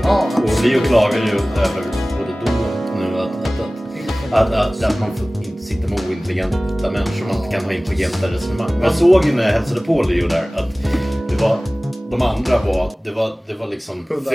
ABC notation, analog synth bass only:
X:1
M:4/4
L:1/16
Q:"Swing 16ths" 1/4=111
K:C#dor
V:1 name="Analog synth bass" clef=bass
C,, z2 E,, z6 C,, C,, z2 B,,, ^B,,, | z2 C,,2 z4 z C,,2 z3 C,,2 | G,,,3 G,,, G,, z G,, G,, z D,, D,,2 z2 F,, =G,,, | G,,,3 G,,, G,, z G,, G,, z D,, D,,2 F,, z ^B,,, z |
C,,3 C,, C, z C, C, z G,,, G,,,2 z2 B,,, ^B,,, | C,,3 C,, C, z C, C, z G,,, G,,,2 C,, z =G,,, z |]